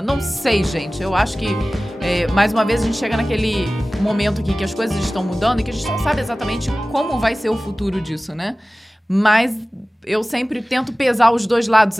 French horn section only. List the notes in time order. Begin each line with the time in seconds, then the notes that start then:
0.09 D#3 G3 D4 F4
1.17 G#3 C4 G4
2.27 C3 A#3 D4
3.37 B2 A#3 D#4
4.48 D#3 G3 D4 F4
5.58 G#3 C4 G4
6.70 C3 G#3 A#3 D4
7.79 B2 D#4
8.32 D#3 F4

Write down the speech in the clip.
Não sei, gente. Eu acho que é, mais uma vez, a gente chega naquele momento aqui que as coisas estão mudando e que a gente não sabe exatamente como vai ser o futuro disso, né? Mas eu sempre tento pesar os dois lados.